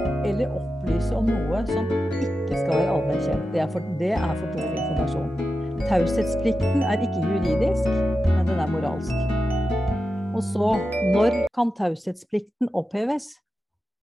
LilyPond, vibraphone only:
\new Staff \with { instrumentName = "Vibraphone" } { \time 4/4 \key cis \minor \tempo 4 = 146 dis''8 r2. r8 | a'4 b'4 cis''8 dis''8 r4 | r4 bis'4 dis''4 e''8 fis''8 | r2 cis''4 dis''4 |
e''8 fis''8 r4 cis''4 dis''4 | r2 e''4 fis''4 | r2 b'8 d''4 cis''8 | }